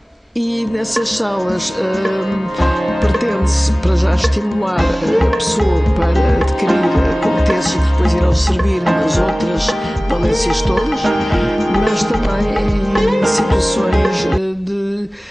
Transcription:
0.40 C#3 F3 D#4 C5, cabasa
0.58 cabasa
0.67 high conga
0.85 cabasa
0.96 cross-stick, cabasa
1.11 high conga, cabasa
1.40 cabasa
1.50 high conga, cabasa
1.67 cabasa
1.93 high conga, cabasa
2.05 cross-stick, cabasa
2.21 cabasa
2.32 high conga
2.48 cabasa
2.58 C#2 F3 C#4 D#4 C5, cabasa
2.76 cabasa
2.88 high conga
3.02 C#2, cross-stick, cabasa
3.14 cross-stick, cabasa
3.28 high conga, cabasa
3.42 C#2
3.58 cabasa
3.69 high conga, cabasa
3.84 C#2, cabasa
4.11 high conga, cabasa
4.23 C#2, cross-stick, cabasa
4.40 cabasa
4.51 high conga
4.67 cabasa
4.76 C#2 C#3 F3 C#4 D#4 C5, kick, crash, cabasa, low woodblock
4.80 C5
4.95 cabasa
5.05 A#4, high conga, cabasa
5.20 C#2, cabasa, low woodblock
5.33 cross-stick, cabasa
5.47 high conga, low conga, cabasa
5.60 C#2 G#4, kick, cabasa, low woodblock
5.76 cabasa
5.86 kick, high conga, cabasa
6.02 C#2, cabasa, low woodblock
6.15 G4, cabasa
6.29 kick, high conga, cabasa
6.41 C#2, cross-stick, cabasa, low woodblock
6.57 cabasa
6.67 F3 C#4 D#4 F4 C5, high conga, cabasa
6.83 cabasa, low woodblock
6.94 C#2 F3 C#4 D#4 C5, kick, cabasa
7.11 cabasa
7.23 D#4, high conga, cabasa, low woodblock
7.38 C#2, cross-stick, cabasa
7.50 cross-stick, cabasa
7.65 high conga, low conga, cabasa, low woodblock
7.78 C#2, cabasa
7.93 cabasa
8.05 high conga, cabasa, low woodblock
8.20 C#2, cabasa
8.32 kick, cabasa
8.47 high conga, cabasa, low woodblock
8.59 C#2, cross-stick, cabasa
8.76 cabasa
8.86 F3 C#4 D#4 C5, high conga, cabasa, low woodblock
9.02 low conga, cabasa
9.12 F1 D#3 G#3 A#3 D#4 G4 A#4 G5, kick, cabasa
9.29 cabasa, low woodblock
9.40 high conga, cabasa
9.57 F1, cabasa
9.68 G4, cross-stick, cabasa, low woodblock
9.84 high conga, low conga, cabasa
9.96 F1, kick, cabasa
10.11 cabasa, low woodblock
10.23 A#4, kick, high conga, cabasa
10.38 F1, cabasa
10.50 cabasa, low woodblock
10.65 kick, high conga, cabasa
10.77 F1, cross-stick, cabasa
10.92 cabasa, low woodblock
11.04 G#3 D#4 G4 A#4, high conga, cabasa
11.21 cabasa
11.30 F1 G#3 D#4 F4 A#4 C5 G5, kick, cabasa, low woodblock
11.48 cabasa
11.58 high conga, cabasa
11.74 F1 G4, cross-stick, cabasa, low woodblock
11.87 G#4, cross-stick, cabasa
12.01 high conga, low conga, cabasa
12.14 F1, cabasa, low woodblock
12.30 cabasa
12.41 high conga, cabasa
12.56 F1, cabasa, low woodblock
12.68 kick, cabasa
12.83 high conga, cabasa
12.95 F1 C5, cross-stick, cabasa, low woodblock
13.12 cabasa
13.22 G#3 D#4 G4 A#4, high conga, cabasa
13.38 low conga, cabasa, low woodblock
13.49 C#2 F3 C#4 D#4 F4 A#4 C5, kick, cabasa, low woodblock
13.66 cabasa
13.77 high conga, cabasa
13.92 C#2 G#4, cabasa, low woodblock
14.05 cross-stick, cabasa
14.19 high conga, low conga, cabasa
14.32 C#2, kick, cabasa, low woodblock

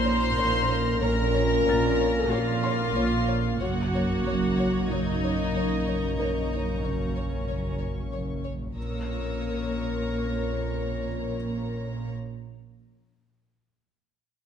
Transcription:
Already playing: A#1 F2 A#2 A#3 C#4 D#4 A#4 C5 C6 F6 A#6
0.04 C#5
0.38 A#1 A#2 C#5
0.67 C#5
1.01 A#1 A#2 C#4 A#4 C#5 A#5
1.33 C#5
1.66 A#1 A#2 C#5 A6
1.99 C#5
2.30 A#1 A#2 A#3 F4 C#5 F5
2.63 C#5 C6
2.96 A#1 A#2 C#5
3.27 C#5
3.60 F#1 A#1 F#2 A#3 C#4 F#4 A#4 C#5 F#5 A#5 C#6 G#6
3.94 C#5
4.25 F#1 F#2 C#5
4.59 C#5
4.89 F#1 F#2 F#3 D#4 C#5 D#5
5.24 C#5
5.54 F#1 F#2 C#5
5.87 C#5
6.18 F#1 F#2 F#3 D#4 A#4 C#5 D#5
6.24 G6
6.53 C#5
6.82 F#1 F#2 F#3 C#4 C#5
7.15 C#5
7.47 F#1 F#2 C#5
7.79 C#5
8.12 F#1 F#2 C#5
8.45 C#5
8.76 A#1 F2 A#2 A#3 C#4 A#4 C#5 A#5 C#6 D#6 E6

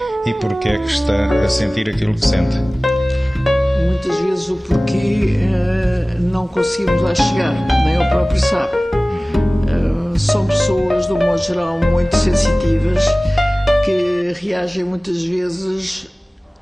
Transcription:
Already playing: B4
0.09 A4
0.40 F#4
0.68 C#2 E4
0.92 D4
1.29 B1 D4 F#4 A4 C#5
1.93 A1
2.22 A#1 C#3 G#3 C4
2.74 C2
2.84 C5
3.35 C2
3.46 C#5
4.09 G#4
4.71 A#1 C#3 G#3 C4
5.22 G#1
5.83 A#1
6.57 A#4
6.87 G#1 C5
7.18 A#1 G#3 C4 C#4 G#5
7.68 C2 G5
8.00 F5
8.11 D#5
8.31 C2
8.43 C#5
8.73 A#4
8.93 A#1 G#4
9.34 F1 G3 G#3 D#4
10.15 G#1
10.29 D#5
10.49 D5
10.60 C5
10.78 G1
10.90 D#5
11.15 D#5
11.21 D5
11.82 F1 C5
12.12 F1 G3 G#3 D#4 D#5
12.33 D5
12.45 C5
12.64 G1
12.96 D5
13.07 D#5
13.25 G1
13.38 F5
13.67 D5

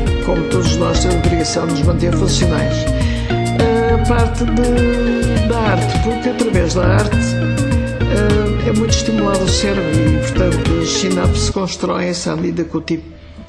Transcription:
Already playing: F1 A#2 A#3 C#4 G#4 A#4
0.06 F4 A#4, kick, shaker
0.22 A#4, shaker
0.36 G#4
0.51 A#1, shaker
0.65 A#3 C#5, kick, shaker
0.81 shaker
0.94 A#1 D#4 F5
1.10 G#4, shaker
1.24 A#1, kick, snare, shaker
1.40 A#4, shaker
1.53 G#4
1.69 C#4, shaker
1.83 F1, kick, shaker
1.99 shaker
2.12 D#4
2.28 G#4, shaker
2.42 A#1 A#2 A#3 D#5, kick, shaker
2.58 shaker
2.71 D#4
2.87 A#1 C4, shaker
3.01 A#3, kick, shaker
3.16 shaker
3.30 A#1 F4 F5
3.40 D#4
3.46 shaker
3.60 C4 F#5, kick, snare, shaker
3.72 F#4, shaker
3.89 F1 G#4
4.05 shaker
4.18 kick, shaker
4.34 shaker
4.48 D#4
4.64 G#4, shaker
4.77 F4 C5, kick, shaker
4.93 A#4, shaker
5.07 G#4
5.22 A#1, shaker
5.36 A#3 D#5, kick, shaker
5.52 shaker
5.65 A#1 D#4 F#5
5.81 G#4, shaker
5.95 A#1, kick, snare, shaker
6.11 A#4, shaker
6.25 G#4
6.40 C4, shaker
6.54 A#1, kick, shaker
6.70 shaker
6.83 G#1 D#4
6.99 A#1 G#4, shaker
7.12 A#1 A#3 C5, kick, shaker
7.28 shaker
7.42 D#4
7.57 A#1 C#4, shaker
7.71 A#3, kick, shaker
7.76 G#4
7.87 shaker
8.00 A#1 C#4 F4 A#4
8.16 shaker
8.30 C#4 G#4, kick, snare, shaker
8.46 shaker
8.59 F1 G#4
8.75 shaker
8.89 C#5, kick, shaker
9.05 shaker
9.18 D#4
9.34 G#4, shaker
9.48 F4 C5, kick, shaker
9.63 A#4, shaker
9.77 G#4
9.93 A#1, shaker
10.06 A#3, kick, shaker
10.22 shaker
10.36 A#1 D#4 A#4
10.52 G#4, shaker
10.59 A#4
10.65 A#1 G#4, kick, snare, shaker
10.81 A#4, shaker
10.95 G#4
11.11 C#4, shaker
11.24 F1, kick, shaker
11.40 shaker

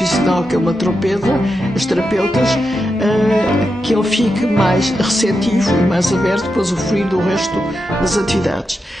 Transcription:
Already playing: E4
0.11 G1 G2 D3 G3 B3 D4 F4 G4
0.32 B3
0.49 D2 D3 A3 B3 F4 G4
0.85 G1 G2 B3 F4 G4
0.89 G3
1.07 F3
1.22 C2 C3 F3 G3 C4 F4 G4
1.60 C2 C3 A#3 C4 D4 E4
1.80 C4
1.97 G1 G2 C4 D4 E4
2.17 F4
2.33 C2 C3 G3 A#3 C4 E4
2.38 E4
2.57 C4
2.72 G1 G2 A3 A#3 C4 E4
3.10 C2 C3 G3 A#3 C4 E4
3.31 E4
3.45 G1 G2 D3 G3 B3 D4 F4
3.67 B3
3.82 D2 D3 G3 A3 B3 F4
4.20 G1 G2 G3 B3 F4
4.40 D4
4.56 C2 C3 G3 A#3 C4 E4
4.78 C4
4.93 G1 G2 A3 A#3 C4 E4
5.30 C2 C3 G3 A#3 C4 E4
5.66 F2 C3 F3 A3 D4 F4
5.70 F3
6.03 C2 C3 A3 D4 F4 C5
6.13 A#4
6.40 F2 F3 A3 D4 F4 C5
6.77 D2 D3 F3 A3 D4 E4
6.99 C4
7.14 A1 A2 D3 F3 A3 D4 E4
7.35 E4
7.52 D2 D3 F3 A3 D4 E4
7.74 F4
7.89 A#1 A#2 D3 F3 A#3 D4 F4
8.10 A#3
8.27 F1 F2 D3 F3 A#3 D4 F4
8.45 D5
8.54 C5

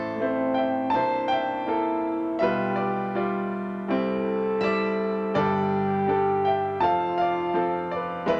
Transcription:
Already playing: A1 A2 A3 E4 A4 C5 E5
0.19 A3 C4 E4 C5
0.54 E5 G5
0.90 A#3 D4 E4 C5 A5
0.94 C2 C3 C5 E5
1.28 G5
1.33 E5
1.66 A#3 E4 A4
2.39 B1 B2 G3 F4 G4 B4 E5
2.76 D5
2.81 B4
3.15 G3 F4 D5
3.87 C2 C3 G3 C4 E4 A4
4.61 G3 E4 D5 E5
5.34 G1 G2 G3 D4 G4 A4 D5
6.07 G3 D4 A4
6.45 E5 G5
6.80 F1 F2 F3 C4 F4 A4 F5 A5
7.18 D5 F5
7.54 F3 C4 A4
7.91 D5
7.96 B4
8.26 E2 E3 G#3 E4 B4 D5 E5
8.32 B4

